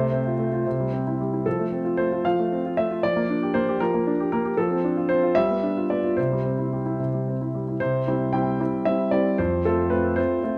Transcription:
0.00 0.64 C3 soft
0.00 0.20 A3 soft
0.00 1.19 C5 medium
0.12 0.33 C4 soft
0.27 0.48 F4 soft
0.39 0.60 A3 soft
0.52 0.66 F4 soft
0.67 1.44 C3 soft
0.80 1.01 G3 soft
0.93 1.14 C4 soft
1.07 1.28 E4 soft
1.21 1.41 G3 soft
1.33 1.46 E4 soft
1.46 2.24 F3 soft
1.46 1.98 A4 medium
1.59 1.80 A3 soft
1.72 1.93 C4 soft
1.85 2.06 F4 soft
1.97 2.19 A3 soft
1.97 2.24 C5 medium
2.12 2.33 F4 soft
2.25 3.01 F3 soft
2.25 2.77 F5 medium
2.39 2.60 A3 soft
2.52 2.73 C4 soft
2.66 2.86 F4 soft
2.77 2.98 A3 soft
2.77 3.03 E5 medium
2.91 3.03 F4 soft
3.03 3.80 F3 medium
3.03 3.55 D5 medium
3.16 3.37 A#3 soft
3.30 3.50 D4 soft
3.43 3.63 G4 soft
3.54 3.75 A#3 soft
3.54 3.80 C5 medium
3.69 3.89 G4 soft
3.80 4.56 F3 soft
3.80 4.31 A#4 medium
3.94 4.14 A#3 soft
4.07 4.27 D4 soft
4.20 4.40 G4 soft
4.32 4.53 A#3 soft
4.32 4.58 A#4 medium
4.45 4.58 G4 soft
4.57 5.34 F3 medium
4.57 5.10 A4 medium
4.71 4.92 C4 soft
4.84 5.05 D4 soft
4.97 5.18 F4 soft
5.09 5.31 C4 soft
5.09 5.36 C5 medium
5.23 5.36 F4 soft
5.35 6.15 G3 soft
5.35 5.90 E5 medium
5.50 5.72 B3 soft
5.63 5.85 D4 soft
5.77 5.99 F4 soft
5.90 6.12 B3 soft
5.90 6.17 D5 soft
6.04 6.18 F4 soft
6.17 6.98 C3 soft
6.17 7.54 C5 soft
6.32 6.54 G3 soft
6.46 6.67 C4 soft
6.59 6.80 E4 soft
6.73 6.94 G3 soft
6.86 7.08 E4 soft
6.99 7.79 C3 soft
7.14 7.35 G3 soft
7.28 7.49 C4 soft
7.41 7.63 E4 soft
7.54 7.76 G3 soft
7.68 7.81 E4 soft
7.80 8.07 C3 soft
7.80 8.33 C5 medium
8.07 8.31 G3 soft
8.07 8.31 C4 soft
8.07 8.31 E4 soft
8.33 8.57 G3 soft
8.33 8.58 C4 soft
8.33 8.58 E4 soft
8.33 8.86 G5 medium
8.60 8.84 G3 soft
8.60 8.84 C4 soft
8.60 8.84 E4 soft
8.85 9.10 G3 soft
8.85 9.11 C4 soft
8.85 9.11 E4 soft
8.85 9.13 E5 medium
9.11 9.36 G3 soft
9.11 9.36 C4 soft
9.11 9.37 E4 soft
9.11 9.39 D5 medium
9.38 9.65 F2 soft
9.38 9.65 C5 medium
9.65 9.89 A3 soft
9.65 9.90 C4 soft
9.65 9.90 F4 soft
9.65 9.92 A4 medium
9.90 10.15 A3 soft
9.90 10.15 C4 soft
9.90 10.16 F4 soft
9.90 10.17 B4 medium
10.16 10.41 A3 soft
10.16 10.41 C4 soft
10.16 10.42 F4 soft
10.16 10.58 C5 medium
10.43 10.58 A3 soft
10.43 10.58 C4 soft
10.43 10.58 F4 soft

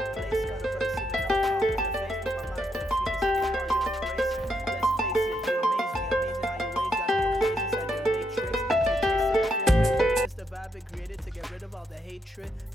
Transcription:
0.00 0.14 C5 medium
0.16 0.31 E5 soft
0.32 0.63 A4 medium
0.64 0.79 C5 medium
0.81 0.96 C5 medium
0.97 1.11 A5 medium
1.14 1.28 E5 medium
1.30 1.60 G4 medium
1.62 1.76 A4 medium
1.78 1.93 A5 medium
1.94 2.08 D5 medium
2.10 2.25 E5 medium
2.26 2.56 C5 medium
2.58 2.72 D5 medium
2.75 2.90 D5 medium
2.91 3.05 C6 medium
3.06 3.21 E5 medium
3.22 3.53 G4 medium
3.54 3.69 C5 medium
3.70 3.86 C6 medium
3.86 4.01 D5 medium
4.02 4.18 E5 medium
4.18 4.49 C5 medium
4.50 4.65 F5 medium
4.67 4.83 F5 medium
4.83 4.98 C6 medium
4.99 5.14 A5 medium
5.15 5.46 A4 medium
5.47 5.62 C5 medium
5.63 5.79 C6 medium
5.79 5.94 F5 medium
5.95 6.11 A5 medium
6.11 6.43 C5 medium
6.43 6.59 F5 medium
6.60 6.76 F5 medium
6.76 6.91 C6 medium
6.92 7.07 A5 medium
7.08 7.40 G4 medium
7.41 7.56 A4 medium
7.57 7.73 A5 medium
7.72 7.88 B4 medium
7.89 8.05 D5 medium
8.05 8.36 A4 medium
8.37 8.52 B4 medium
8.53 8.69 B4 medium
8.70 9.70 E5 loud
8.70 8.85 A5 medium
8.86 9.01 D5 medium
9.02 9.33 G4 medium
9.34 9.49 A4 medium
9.51 9.66 A5 medium
9.67 9.79 A1 medium
9.67 9.98 G4 medium
9.67 10.01 C5 loud
9.67 kick loud
9.67 shaker medium
9.84 shaker medium
9.99 10.14 A4 medium
9.99 10.25 B4 loud
10.17 10.25 A5 medium
10.17 shaker medium

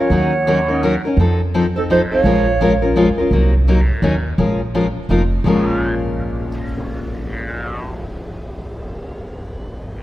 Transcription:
0.00 0.11 C#4 soft
0.00 0.11 F4 soft
0.00 0.10 A#4 medium
0.00 1.05 C#5 medium
0.00 0.13 F5 medium
0.10 0.96 D#2 medium
0.10 0.32 D#3 medium
0.10 0.32 F#3 medium
0.10 0.32 C#4 medium
0.10 0.32 D#4 medium
0.10 0.32 A#4 medium
0.10 1.04 F#5 medium
0.47 0.58 D#3 medium
0.47 0.58 F#3 medium
0.47 0.58 C#4 medium
0.47 0.58 D#4 medium
0.47 0.58 A#4 medium
0.68 0.82 C#4 soft
0.68 0.82 D#4 medium
0.68 0.81 A#4 medium
0.83 0.93 D#3 medium
0.83 0.93 F#3 medium
0.83 0.94 C#4 medium
0.83 0.94 D#4 medium
0.83 0.94 A#4 loud
1.05 1.19 C#4 soft
1.05 1.18 D#4 soft
1.05 1.18 A#4 medium
1.17 2.03 F2 medium
1.17 1.39 F3 medium
1.17 1.39 C4 medium
1.17 1.40 D#4 medium
1.17 1.40 A4 medium
1.54 1.65 F3 medium
1.54 1.65 C4 medium
1.54 1.65 D#4 medium
1.54 1.65 A4 medium
1.75 1.89 C4 soft
1.75 1.90 D#4 medium
1.75 1.89 A4 medium
1.75 1.83 A4 medium
1.75 1.81 C5 medium
1.90 2.00 F3 medium
1.90 2.01 C4 medium
1.90 2.01 D#4 medium
1.90 2.01 A4 medium
1.90 2.00 C5 medium
1.90 1.96 D#5 medium
2.12 2.25 C4 soft
2.12 2.25 D#4 medium
2.12 2.24 A4 medium
2.12 2.93 C#5 loud
2.12 2.92 F5 medium
2.24 3.10 A#1 medium
2.24 2.46 F3 medium
2.24 2.46 G#3 medium
2.24 2.46 C#4 medium
2.24 2.46 F4 medium
2.24 2.46 A#4 medium
2.61 2.71 F3 medium
2.61 2.72 G#3 medium
2.61 2.72 C#4 medium
2.61 2.72 F4 medium
2.61 2.72 A#4 medium
2.82 2.96 C#4 soft
2.82 2.96 F4 soft
2.82 2.95 A#4 medium
2.96 3.07 F3 medium
2.96 3.07 G#3 medium
2.96 3.07 C#4 medium
2.96 3.08 F4 medium
2.96 3.08 A#4 medium
3.18 3.32 C#4 soft
3.18 3.32 F4 soft
3.18 3.31 A#4 medium
3.31 3.88 C2 medium
3.31 3.53 C3 medium
3.31 3.53 F#3 medium
3.31 3.53 A#3 medium
3.31 3.53 D#4 medium
3.31 3.53 A#4 medium
3.68 3.78 C3 medium
3.68 3.79 F#3 medium
3.68 3.79 A#3 medium
3.68 3.79 D#4 medium
3.68 3.79 A#4 medium
4.02 4.31 D#2 medium
4.02 4.14 D#3 medium
4.02 4.14 F#3 medium
4.02 4.14 C#4 medium
4.02 4.14 D#4 medium
4.02 4.15 A#4 medium
4.38 4.96 A#1 medium
4.38 4.59 F3 medium
4.38 4.60 G#3 medium
4.38 4.59 C#4 medium
4.38 4.60 F4 medium
4.38 4.60 A#4 medium
4.74 4.85 F3 medium
4.74 4.86 G#3 medium
4.74 4.86 C#4 medium
4.74 4.86 F4 medium
4.74 4.86 A#4 medium
5.09 5.38 F1 medium
5.09 5.21 F3 medium
5.09 5.21 A#3 medium
5.09 5.21 D#4 medium
5.09 5.22 F4 medium
5.09 5.22 A#4 medium
5.44 8.86 A#1 medium
5.44 8.94 A#2 medium
5.44 8.95 F3 medium
5.44 8.96 G#3 medium
5.44 8.97 C#4 medium
5.44 8.97 F4 medium
5.44 8.98 A#4 medium

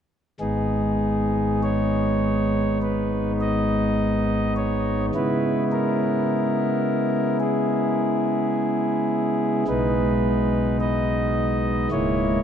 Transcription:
0.40 5.11 G#1 medium
0.40 5.11 G#2 medium
0.40 5.11 G#3 soft
0.40 5.11 B3 medium
0.40 5.11 D#4 soft
0.40 1.60 G#4 medium
1.63 2.79 C#5 loud
2.82 3.32 B4 medium
3.41 4.54 D#5 loud
4.56 5.06 C#5 medium
5.15 9.65 C#3 medium
5.15 9.64 G#3 medium
5.15 9.65 B3 medium
5.15 9.64 E4 medium
5.15 5.64 B4 loud
5.72 7.38 A#4 loud
7.40 9.64 G#4 medium
9.67 11.88 B1 medium
9.67 11.88 B2 medium
9.67 11.88 G#3 medium
9.67 11.88 B3 medium
9.67 11.88 D#4 medium
9.67 10.77 B4 loud
10.81 11.89 D#5 loud
11.91 12.44 C#1 medium
11.91 12.44 C#2 medium
11.91 12.44 G#3 soft
11.91 12.44 A#3 soft
11.91 12.44 E4 soft
11.91 12.44 C#5 medium

